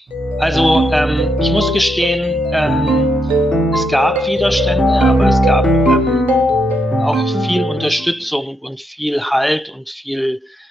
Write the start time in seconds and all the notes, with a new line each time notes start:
0.11 C2 B4
0.31 D5
0.53 C3 G5
0.75 C4 B4
1.17 B4 C5
1.38 E3 D5
1.61 G4 C6
1.82 B4
2.02 C5
2.23 D2 C5
2.45 E5
2.66 C3 A5
2.87 C4 C5
3.29 A4 D5
3.51 E3 E5
3.73 A4 C6
3.94 C5
4.16 C5
4.36 C2 B4
4.57 C5 D5
4.78 C3 G5
5.00 C4 B4 G5
5.21 G3 G5
5.43 B4 C5
5.64 E3 D5
5.85 C4 G4 C6
6.07 B3 B4
6.28 C5 G5
6.49 A2 A4
6.70 C5 D5
6.91 C3 G5
7.13 C4 A4 G5
7.34 G3 G5
7.56 A4 C5
7.77 E3 D5
7.98 C4 G4 C6
8.19 A3 A4
8.40 C5 G5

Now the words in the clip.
Also ähm, ich muss gestehen, ähm, es gab Widerstände, aber es gab ähm, auch viel Unterstützung und viel Halt und viel